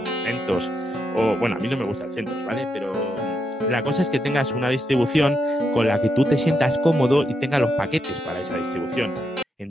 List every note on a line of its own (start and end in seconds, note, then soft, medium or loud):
0.00 0.46 D2 medium
0.00 0.26 F#3 medium
0.05 0.51 C4 medium
0.27 0.93 F#3 medium
0.51 1.13 D2 medium
0.51 1.17 C4 medium
0.94 1.59 F#3 medium
1.17 1.79 D2 medium
1.17 2.25 C4 medium
1.60 2.51 F#3 medium
1.84 2.46 D2 medium
2.26 2.48 C4 medium
2.50 3.12 A2 medium
2.50 3.16 C#4 medium
2.94 3.59 A3 medium
3.17 3.79 A2 medium
3.17 3.84 C#4 medium
3.60 4.26 A3 medium
3.85 4.46 A2 medium
3.85 4.92 C#4 medium
4.27 5.15 A3 medium
4.50 5.12 A2 medium
4.93 5.15 C#4 medium
5.17 5.79 G2 medium
5.17 5.84 D4 medium
5.60 6.24 B3 medium
5.83 6.45 G2 medium
5.83 6.49 D4 medium
6.25 6.91 B3 medium
6.49 7.11 G2 medium
6.49 7.57 D4 medium
6.92 7.80 B3 medium
7.16 7.78 G2 medium
7.58 7.80 D4 medium
7.82 8.44 D2 medium
7.82 8.04 A3 medium
8.04 8.49 C4 medium
8.25 8.91 F#3 medium
8.49 9.11 D2 medium
8.49 9.16 C4 medium
8.92 9.43 F#3 medium
9.16 9.43 D2 medium
9.16 9.37 A3 medium
9.37 9.43 C4 medium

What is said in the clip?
un CentOS o, bueno, a mí no me gusta el CentOS, ¿vale? Pero mm, la cosa es que tengas una distribución con la que tú te sientas cómodo y tenga los paquetes para esa distribución. En